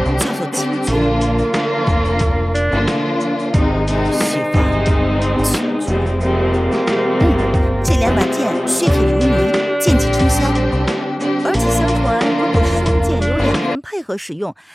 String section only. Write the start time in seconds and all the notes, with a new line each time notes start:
Already playing: D3 G3 C4 D4 G4
0.52 D3 G3 C4 D4 G4
0.87 D3 F3 A#3 D4 F4
1.53 D3 F3 A#3 D4 F4
2.72 D3 F3 A#3 D4 F4
3.54 C3 D#3 G#3 C4 D#4
3.86 C3 D#3 G#3 C4 D#4
4.53 C3 D#3 G#3 C4 D#4
5.86 C3 F3 G3 G#3 C4
6.19 C3 F3 G3 G#3 C4
6.86 C3 F3 G3 G#3 C4
8.05 C3 F3 G3 G#3 C4
8.86 D3 G3 C4 D4 G4
9.19 D3 G3 C4 D4 G4
9.87 D3 G3 C4 D4 G4
11.19 D3 G3 C4 D4 G4
11.54 D3 F3 A#3 D4 F4
12.19 D3 F3 A#3 D4 F4
13.38 D3 F3 A#3 D4 F4